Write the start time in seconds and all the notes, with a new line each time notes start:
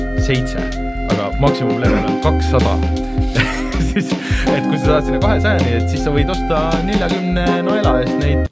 Already playing: F1 C4 F4 G#4 C5 D#5 F5
0.18 kick
0.35 closed hi-hat
0.58 snare
0.72 F5, closed hi-hat
0.94 F1
1.10 snare, closed hi-hat
1.31 G#1
1.46 C4 F4 G#4 C5, snare, closed hi-hat
1.70 snare
1.82 C4 D#4, kick, closed hi-hat
1.86 G4 C5 G5
2.08 snare
2.22 D#2, closed hi-hat
2.59 snare, open hi-hat
2.83 snare
2.97 D#1, closed hi-hat
3.18 kick
3.35 closed hi-hat
3.72 A#1, snare, closed hi-hat
4.10 snare, closed hi-hat
4.31 D#1, kick
4.47 G3 C4 D#4 C5 G#5, snare, closed hi-hat
4.82 F1 C4 F4 G#4, kick, closed hi-hat
4.88 C5
5.22 F2 F5, kick, closed hi-hat
5.59 snare, closed hi-hat
5.80 closed hi-hat
5.96 F1 G5, closed hi-hat
6.18 kick
6.34 closed hi-hat
6.57 snare
6.72 snare, closed hi-hat
6.93 F1, snare, closed hi-hat
7.09 F5, snare, closed hi-hat
7.31 G#1
7.46 C4 F4 G#4 C5 D#5, snare, closed hi-hat
7.69 snare
7.82 C4 D#4, kick, closed hi-hat
7.86 G4 C5
8.07 snare
8.21 D#2, closed hi-hat